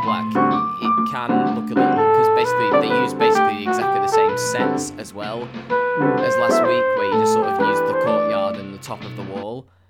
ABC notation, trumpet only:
X:1
M:4/4
L:1/8
Q:"Swing" 1/4=127
K:Ador
V:1 name="Trumpet"
z8 | A2 B d B A G F | G A B2 z4 | B B c e c B A G |
B c d2 z4 |]